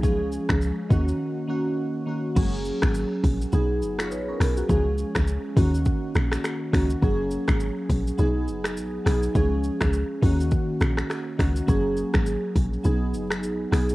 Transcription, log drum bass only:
X:1
M:4/4
L:1/16
Q:"Swing 16ths" 1/4=103
K:F#
V:1 name="Log drum bass" clef=bass
C,,3 C,,2 z D,,2 z8 | F,,,3 G,,,2 z A,,,2 B,,,2 F,,,2 A,,,2 B,,,2 | C,,3 C,,2 z D,,3 z A,,,2 z2 C,,2 | F,,,3 G,,,2 z A,,,2 B,,,2 F,,,2 A,,,2 B,,,2 |
C,,3 C,,2 z D,,3 z A,,,2 z2 C,,2 | F,,,3 G,,,2 z A,,,2 B,,,2 F,,,2 A,,,2 B,,,2 |]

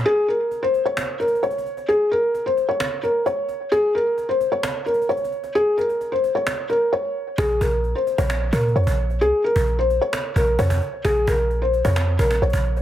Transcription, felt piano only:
X:1
M:4/4
L:1/16
Q:1/4=131
K:Bbm
V:1 name="Felt piano"
A2 B3 c2 d3 B2 d4 | A2 B3 c2 d3 B2 d4 | A2 B3 c2 d3 B2 d4 | A2 B3 c2 d3 B2 d4 |
A2 B3 c2 d3 B2 d4 | A2 B3 c2 d3 B2 d4 | A2 B3 c2 d3 B2 d4 |]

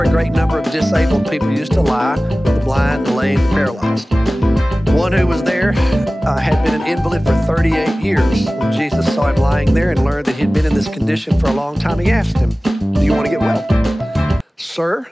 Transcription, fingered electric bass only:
X:1
M:4/4
L:1/16
Q:1/4=100
K:Am
V:1 name="Fingered electric bass" clef=bass
A,,,2 A,,, z2 G,, z G,, z A,, z E,, z2 A,,, ^G,,, | A,,,2 A,,, z2 G,, z G,, z A,, z A,, z A,, z ^G,,, | A,,,2 A,,, z2 C,, z C,, z C,,2 z3 G,,, ^G,,, | A,,,2 A,,, z2 G,, z G,, z A,, z E,, z2 A,,, ^G,,, |
A,,,2 A,,, z2 G,, z G,, z A,, z E,, z2 A,,, ^G,,, | A,,,2 A,,, z2 G,,2 z2 A,, z A,, z2 D,, ^G,,, |]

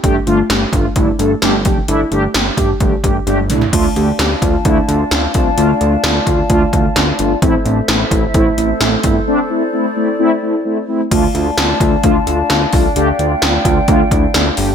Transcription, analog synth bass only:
X:1
M:4/4
L:1/8
Q:1/4=130
K:Dm
V:1 name="Analog synth bass" clef=bass
G,,, G,,, G,,, G,,, G,,, G,,, G,,, F,,, | G,,, G,,, G,,, G,,, G,,, G,,, G,,, C,, | D,, D,, D,, D,, D,, D,, D,, C,, | D,, D,, D,, D,, D,, D,, D,, G,,, |
A,,, A,,, A,,, A,,, A,,, A,,, A,,, G,,, | z8 | D,, D,, D,, D,, D,, D,, D,, C,, | D,, D,, D,, D,, D,, D,, D,, G,,, |]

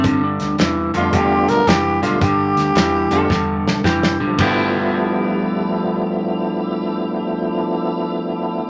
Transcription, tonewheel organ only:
X:1
M:4/4
L:1/8
Q:"Swing" 1/4=110
K:Gmix
V:1 name="Tonewheel organ"
z3 [G,A,B,DF]3 z [G,A,B,DF] | z3 [G,A,B,DF] z4 | [F,A,B,DE]8- | [F,A,B,DE]8 |]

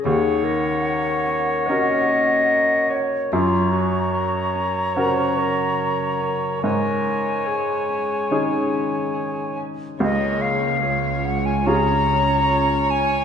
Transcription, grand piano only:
X:1
M:4/4
L:1/8
Q:1/4=72
K:Db
V:1 name="Grand piano"
E,,4 [DGB]4 | G,,4 [DGB]4 | A,,4 [DEA]4 | D,,4 [DFA]4 |]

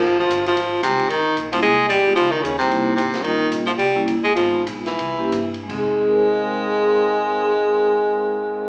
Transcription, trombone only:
X:1
M:4/4
L:1/8
Q:"Swing" 1/4=218
K:Fm
V:1 name="Trombone"
F F2 F3 C2 | E2 z F A2 G2 | F E D C3 C2 | E2 z F G2 z A |
F2 z =E4 z | A8- | A8 |]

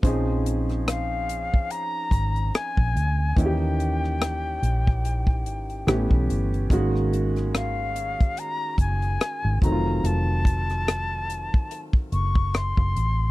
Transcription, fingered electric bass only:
X:1
M:4/4
L:1/16
Q:"Swing 16ths" 1/4=72
K:Bbm
V:1 name="Fingered electric bass" clef=bass
B,,,6- B,,, z3 A,,,2 z B,,, =D,,2 | E,,6 B,,,4 A,,,2 =A,,, =B,,, =G,,,2 | A,,,6- A,,, z3 G,,,2 z A,,, F,,,2 | F,,,6- F,,, z3 G,,,3 G,,, =A,,,2 |]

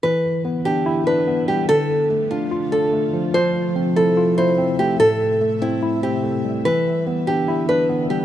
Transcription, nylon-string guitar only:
X:1
M:4/4
L:1/8
Q:1/4=145
K:Ephr
V:1 name="Nylon-string guitar"
B2 z G2 B2 G | A2 z F2 A3 | c2 z A2 c2 G | A2 z E2 G3 |
B2 z G2 B2 G |]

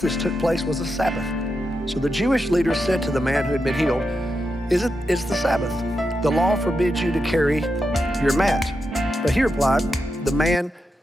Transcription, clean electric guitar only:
X:1
M:4/4
L:1/8
Q:"Swing 16ths" 1/4=91
K:F
V:1 name="Clean electric guitar"
[A,CDFc]3 [A,CDFc]4- [A,CDFc] | [B,DFAd]3 [B,DFAd]4- [B,DFAd] | [B,DFAd]3 [B,DFAd]2 [B,DFda]3 | [A,CDFc]3 [A,CDFc]4- [A,CDFc] |]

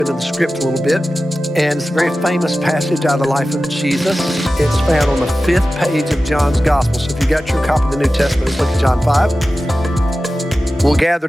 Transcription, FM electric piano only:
X:1
M:4/4
L:1/8
Q:"Swing 16ths" 1/4=109
K:C
V:1 name="FM electric piano"
[CEFAd]6- [CEFAd] [CEFAcd]- | [CEFAcd]6- [CEFAcd] [CEFAd] | [CEGBd]2 z [CEGBd]3 z2 | z3 [CEGBcd]3 z [CEFAd]- |
[CEFAd]2 z [CEFAd]3 z2 |]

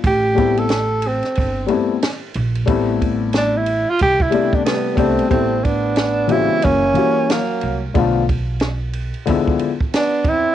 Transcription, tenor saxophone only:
X:1
M:4/4
L:1/16
Q:"Swing 16ths" 1/4=91
K:Am
V:1 name="Tenor saxophone"
G3 A3 C4 z6 | z4 D E2 F G E2 D B,2 C2 | C2 D4 E2 ^C4 ^A,3 z | z12 D2 E2 |]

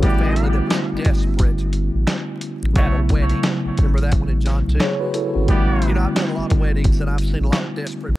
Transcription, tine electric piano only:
X:1
M:4/4
L:1/16
Q:"Swing 16ths" 1/4=88
K:Bphr
V:1 name="Tine electric piano"
[^CF] z12 z3 | z12 [^G^c] [FB] [EA] [^CF]- | [^CF] z12 z3 |]
V:2 name="Tine electric piano"
[D,G,A,B,E]16 | [^C,F,A,B,E]16 | [D,G,A,B,E]16 |]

